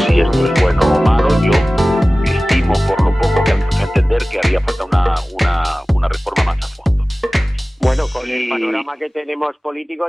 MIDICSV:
0, 0, Header, 1, 8, 480
1, 0, Start_track
1, 0, Tempo, 483871
1, 86, Time_signature, 4, 2, 24, 8
1, 9583, End_track
2, 0, Start_track
2, 0, Title_t, "String machine"
2, 0, Program_c, 0, 50
2, 88, Note_on_c, 0, 71, 77
2, 88, Note_on_c, 0, 76, 69
2, 794, Note_off_c, 0, 76, 0
2, 800, Note_off_c, 0, 71, 0
2, 806, Note_on_c, 0, 66, 77
2, 806, Note_on_c, 0, 76, 70
2, 1756, Note_off_c, 0, 66, 0
2, 1764, Note_on_c, 0, 67, 75
2, 1764, Note_on_c, 0, 81, 85
2, 2707, Note_off_c, 0, 76, 0
2, 2715, Note_off_c, 0, 67, 0
2, 2716, Note_off_c, 0, 81, 0
2, 2725, Note_on_c, 0, 69, 76
2, 2727, Note_on_c, 0, 77, 70
2, 2728, Note_on_c, 0, 83, 84
2, 3914, Note_off_c, 0, 69, 0
2, 3914, Note_off_c, 0, 77, 0
2, 3915, Note_off_c, 0, 83, 0
2, 9583, End_track
3, 0, Start_track
3, 0, Title_t, "Clean electric guitar"
3, 0, Program_c, 1, 27
3, 85, Note_on_c, 1, 60, 109
3, 89, Note_on_c, 1, 64, 97
3, 95, Note_on_c, 1, 71, 99
3, 218, Note_off_c, 1, 60, 0
3, 219, Note_off_c, 1, 64, 0
3, 220, Note_off_c, 1, 71, 0
3, 802, Note_on_c, 1, 66, 73
3, 804, Note_on_c, 1, 64, 72
3, 806, Note_on_c, 1, 72, 96
3, 1096, Note_off_c, 1, 64, 0
3, 1098, Note_off_c, 1, 66, 0
3, 1099, Note_off_c, 1, 72, 0
3, 1177, Note_on_c, 1, 64, 103
3, 1177, Note_on_c, 1, 66, 99
3, 1180, Note_on_c, 1, 72, 121
3, 1350, Note_off_c, 1, 64, 0
3, 1352, Note_off_c, 1, 66, 0
3, 1353, Note_off_c, 1, 72, 0
3, 1524, Note_on_c, 1, 66, 77
3, 1527, Note_on_c, 1, 64, 70
3, 1528, Note_on_c, 1, 72, 93
3, 1753, Note_off_c, 1, 64, 0
3, 1761, Note_off_c, 1, 66, 0
3, 1765, Note_on_c, 1, 67, 89
3, 1766, Note_off_c, 1, 72, 0
3, 1770, Note_on_c, 1, 64, 83
3, 1770, Note_on_c, 1, 69, 101
3, 1962, Note_off_c, 1, 64, 0
3, 1963, Note_off_c, 1, 67, 0
3, 1965, Note_off_c, 1, 69, 0
3, 9583, End_track
4, 0, Start_track
4, 0, Title_t, "Tine electric piano"
4, 0, Program_c, 2, 4
4, 76, Note_on_c, 2, 52, 79
4, 80, Note_on_c, 2, 71, 72
4, 82, Note_on_c, 2, 60, 72
4, 87, Note_on_c, 2, 62, 73
4, 91, Note_on_c, 2, 67, 85
4, 758, Note_off_c, 2, 52, 0
4, 760, Note_off_c, 2, 71, 0
4, 761, Note_off_c, 2, 60, 0
4, 763, Note_off_c, 2, 62, 0
4, 765, Note_off_c, 2, 67, 0
4, 800, Note_on_c, 2, 52, 78
4, 804, Note_on_c, 2, 57, 71
4, 807, Note_on_c, 2, 60, 72
4, 811, Note_on_c, 2, 62, 72
4, 815, Note_on_c, 2, 66, 89
4, 1720, Note_off_c, 2, 52, 0
4, 1722, Note_off_c, 2, 57, 0
4, 1723, Note_off_c, 2, 60, 0
4, 1725, Note_off_c, 2, 62, 0
4, 1727, Note_off_c, 2, 66, 0
4, 1763, Note_on_c, 2, 53, 80
4, 1765, Note_on_c, 2, 57, 71
4, 1767, Note_on_c, 2, 60, 74
4, 1769, Note_on_c, 2, 64, 74
4, 1771, Note_on_c, 2, 67, 91
4, 2245, Note_off_c, 2, 53, 0
4, 2245, Note_off_c, 2, 57, 0
4, 2247, Note_off_c, 2, 60, 0
4, 2248, Note_off_c, 2, 64, 0
4, 2248, Note_off_c, 2, 67, 0
4, 9583, End_track
5, 0, Start_track
5, 0, Title_t, "Fingered electric bass"
5, 0, Program_c, 3, 33
5, 86, Note_on_c, 3, 36, 94
5, 197, Note_off_c, 3, 36, 0
5, 331, Note_on_c, 3, 48, 93
5, 439, Note_off_c, 3, 48, 0
5, 567, Note_on_c, 3, 36, 89
5, 772, Note_off_c, 3, 36, 0
5, 810, Note_on_c, 3, 38, 91
5, 919, Note_off_c, 3, 38, 0
5, 1047, Note_on_c, 3, 38, 100
5, 1158, Note_off_c, 3, 38, 0
5, 1287, Note_on_c, 3, 33, 87
5, 1492, Note_off_c, 3, 33, 0
5, 1526, Note_on_c, 3, 38, 82
5, 1637, Note_off_c, 3, 38, 0
5, 1766, Note_on_c, 3, 29, 90
5, 1877, Note_off_c, 3, 29, 0
5, 2006, Note_on_c, 3, 41, 97
5, 2117, Note_off_c, 3, 41, 0
5, 2246, Note_on_c, 3, 29, 91
5, 2357, Note_off_c, 3, 29, 0
5, 2487, Note_on_c, 3, 41, 89
5, 2692, Note_off_c, 3, 41, 0
5, 2726, Note_on_c, 3, 31, 90
5, 2837, Note_off_c, 3, 31, 0
5, 2967, Note_on_c, 3, 43, 102
5, 3078, Note_off_c, 3, 43, 0
5, 3206, Note_on_c, 3, 31, 85
5, 3412, Note_off_c, 3, 31, 0
5, 3446, Note_on_c, 3, 43, 80
5, 3557, Note_off_c, 3, 43, 0
5, 3686, Note_on_c, 3, 31, 88
5, 3797, Note_off_c, 3, 31, 0
5, 9583, End_track
6, 0, Start_track
6, 0, Title_t, "Muted clean electric guitar strokes"
6, 325, Note_on_c, 9, 29, 36
6, 424, Note_off_c, 9, 29, 0
6, 454, Note_on_c, 9, 29, 33
6, 554, Note_off_c, 9, 29, 0
6, 694, Note_on_c, 9, 29, 89
6, 794, Note_off_c, 9, 29, 0
6, 9583, End_track
7, 0, Start_track
7, 0, Title_t, "Muted fingered electric bass strokes"
7, 461, Note_on_c, 9, 29, 41
7, 561, Note_off_c, 9, 29, 0
7, 2380, Note_on_c, 9, 29, 42
7, 2479, Note_off_c, 9, 29, 0
7, 3098, Note_on_c, 9, 29, 42
7, 3197, Note_off_c, 9, 29, 0
7, 9583, End_track
8, 0, Start_track
8, 0, Title_t, "Drums"
8, 86, Note_on_c, 9, 36, 120
8, 87, Note_on_c, 9, 42, 82
8, 185, Note_off_c, 9, 36, 0
8, 186, Note_off_c, 9, 42, 0
8, 327, Note_on_c, 9, 46, 103
8, 426, Note_off_c, 9, 46, 0
8, 458, Note_on_c, 9, 42, 53
8, 557, Note_off_c, 9, 42, 0
8, 561, Note_on_c, 9, 39, 124
8, 565, Note_on_c, 9, 42, 84
8, 566, Note_on_c, 9, 36, 104
8, 661, Note_off_c, 9, 39, 0
8, 664, Note_off_c, 9, 42, 0
8, 665, Note_off_c, 9, 36, 0
8, 699, Note_on_c, 9, 42, 38
8, 799, Note_off_c, 9, 42, 0
8, 807, Note_on_c, 9, 37, 74
8, 807, Note_on_c, 9, 46, 102
8, 906, Note_off_c, 9, 37, 0
8, 906, Note_off_c, 9, 46, 0
8, 939, Note_on_c, 9, 42, 54
8, 1038, Note_off_c, 9, 42, 0
8, 1046, Note_on_c, 9, 36, 121
8, 1047, Note_on_c, 9, 42, 83
8, 1145, Note_off_c, 9, 36, 0
8, 1146, Note_off_c, 9, 42, 0
8, 1180, Note_on_c, 9, 37, 63
8, 1279, Note_off_c, 9, 37, 0
8, 1286, Note_on_c, 9, 46, 102
8, 1385, Note_off_c, 9, 46, 0
8, 1419, Note_on_c, 9, 42, 39
8, 1519, Note_off_c, 9, 42, 0
8, 1522, Note_on_c, 9, 39, 126
8, 1526, Note_on_c, 9, 36, 103
8, 1526, Note_on_c, 9, 42, 83
8, 1621, Note_off_c, 9, 39, 0
8, 1625, Note_off_c, 9, 36, 0
8, 1625, Note_off_c, 9, 42, 0
8, 1659, Note_on_c, 9, 42, 37
8, 1758, Note_off_c, 9, 42, 0
8, 1766, Note_on_c, 9, 46, 98
8, 1865, Note_off_c, 9, 46, 0
8, 2006, Note_on_c, 9, 36, 125
8, 2006, Note_on_c, 9, 42, 79
8, 2105, Note_off_c, 9, 36, 0
8, 2106, Note_off_c, 9, 42, 0
8, 2245, Note_on_c, 9, 46, 108
8, 2344, Note_off_c, 9, 46, 0
8, 2378, Note_on_c, 9, 42, 52
8, 2478, Note_off_c, 9, 42, 0
8, 2482, Note_on_c, 9, 39, 121
8, 2486, Note_on_c, 9, 36, 103
8, 2486, Note_on_c, 9, 42, 80
8, 2581, Note_off_c, 9, 39, 0
8, 2585, Note_off_c, 9, 36, 0
8, 2585, Note_off_c, 9, 42, 0
8, 2618, Note_on_c, 9, 42, 36
8, 2718, Note_off_c, 9, 42, 0
8, 2724, Note_on_c, 9, 46, 105
8, 2823, Note_off_c, 9, 46, 0
8, 2857, Note_on_c, 9, 42, 53
8, 2956, Note_off_c, 9, 42, 0
8, 2965, Note_on_c, 9, 42, 81
8, 2966, Note_on_c, 9, 36, 121
8, 3064, Note_off_c, 9, 42, 0
8, 3065, Note_off_c, 9, 36, 0
8, 3204, Note_on_c, 9, 46, 106
8, 3304, Note_off_c, 9, 46, 0
8, 3337, Note_on_c, 9, 37, 79
8, 3337, Note_on_c, 9, 42, 37
8, 3437, Note_off_c, 9, 37, 0
8, 3437, Note_off_c, 9, 42, 0
8, 3441, Note_on_c, 9, 39, 123
8, 3445, Note_on_c, 9, 36, 108
8, 3445, Note_on_c, 9, 42, 79
8, 3540, Note_off_c, 9, 39, 0
8, 3544, Note_off_c, 9, 42, 0
8, 3545, Note_off_c, 9, 36, 0
8, 3577, Note_on_c, 9, 42, 36
8, 3676, Note_off_c, 9, 42, 0
8, 3683, Note_on_c, 9, 46, 105
8, 3783, Note_off_c, 9, 46, 0
8, 3925, Note_on_c, 9, 36, 125
8, 3925, Note_on_c, 9, 42, 77
8, 4024, Note_off_c, 9, 36, 0
8, 4024, Note_off_c, 9, 42, 0
8, 4165, Note_on_c, 9, 46, 109
8, 4264, Note_off_c, 9, 46, 0
8, 4297, Note_on_c, 9, 42, 48
8, 4396, Note_off_c, 9, 42, 0
8, 4401, Note_on_c, 9, 39, 119
8, 4404, Note_on_c, 9, 42, 75
8, 4405, Note_on_c, 9, 36, 104
8, 4500, Note_off_c, 9, 39, 0
8, 4504, Note_off_c, 9, 36, 0
8, 4504, Note_off_c, 9, 42, 0
8, 4536, Note_on_c, 9, 42, 35
8, 4636, Note_off_c, 9, 42, 0
8, 4644, Note_on_c, 9, 37, 76
8, 4644, Note_on_c, 9, 46, 107
8, 4743, Note_off_c, 9, 37, 0
8, 4743, Note_off_c, 9, 46, 0
8, 4775, Note_on_c, 9, 42, 48
8, 4874, Note_off_c, 9, 42, 0
8, 4884, Note_on_c, 9, 36, 121
8, 4884, Note_on_c, 9, 42, 74
8, 4983, Note_off_c, 9, 42, 0
8, 4984, Note_off_c, 9, 36, 0
8, 5017, Note_on_c, 9, 37, 65
8, 5116, Note_off_c, 9, 37, 0
8, 5124, Note_on_c, 9, 46, 106
8, 5223, Note_off_c, 9, 46, 0
8, 5257, Note_on_c, 9, 42, 35
8, 5356, Note_off_c, 9, 42, 0
8, 5361, Note_on_c, 9, 39, 118
8, 5364, Note_on_c, 9, 42, 75
8, 5365, Note_on_c, 9, 36, 106
8, 5460, Note_off_c, 9, 39, 0
8, 5463, Note_off_c, 9, 42, 0
8, 5464, Note_off_c, 9, 36, 0
8, 5498, Note_on_c, 9, 42, 34
8, 5597, Note_off_c, 9, 42, 0
8, 5605, Note_on_c, 9, 46, 103
8, 5705, Note_off_c, 9, 46, 0
8, 5845, Note_on_c, 9, 36, 118
8, 5846, Note_on_c, 9, 42, 72
8, 5945, Note_off_c, 9, 36, 0
8, 5945, Note_off_c, 9, 42, 0
8, 6087, Note_on_c, 9, 46, 105
8, 6186, Note_off_c, 9, 46, 0
8, 6219, Note_on_c, 9, 42, 47
8, 6318, Note_off_c, 9, 42, 0
8, 6323, Note_on_c, 9, 39, 113
8, 6326, Note_on_c, 9, 36, 102
8, 6326, Note_on_c, 9, 42, 73
8, 6422, Note_off_c, 9, 39, 0
8, 6425, Note_off_c, 9, 36, 0
8, 6425, Note_off_c, 9, 42, 0
8, 6458, Note_on_c, 9, 42, 33
8, 6557, Note_off_c, 9, 42, 0
8, 6564, Note_on_c, 9, 46, 99
8, 6664, Note_off_c, 9, 46, 0
8, 6697, Note_on_c, 9, 42, 47
8, 6797, Note_off_c, 9, 42, 0
8, 6805, Note_on_c, 9, 42, 71
8, 6806, Note_on_c, 9, 36, 117
8, 6904, Note_off_c, 9, 42, 0
8, 6905, Note_off_c, 9, 36, 0
8, 7045, Note_on_c, 9, 46, 103
8, 7144, Note_off_c, 9, 46, 0
8, 7178, Note_on_c, 9, 37, 80
8, 7178, Note_on_c, 9, 42, 34
8, 7277, Note_off_c, 9, 37, 0
8, 7277, Note_off_c, 9, 42, 0
8, 7282, Note_on_c, 9, 39, 113
8, 7286, Note_on_c, 9, 36, 102
8, 7286, Note_on_c, 9, 42, 69
8, 7382, Note_off_c, 9, 39, 0
8, 7385, Note_off_c, 9, 36, 0
8, 7385, Note_off_c, 9, 42, 0
8, 7418, Note_on_c, 9, 42, 33
8, 7518, Note_off_c, 9, 42, 0
8, 7524, Note_on_c, 9, 46, 99
8, 7624, Note_off_c, 9, 46, 0
8, 7765, Note_on_c, 9, 49, 82
8, 7766, Note_on_c, 9, 36, 107
8, 7864, Note_off_c, 9, 49, 0
8, 7865, Note_off_c, 9, 36, 0
8, 9583, End_track
0, 0, End_of_file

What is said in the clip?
si esto mm. es bueno o malo. Yo estimo, por lo poco que alcanzo a entender, que haría falta una, una reforma más a fondo. Bueno, con el panorama que tenemos político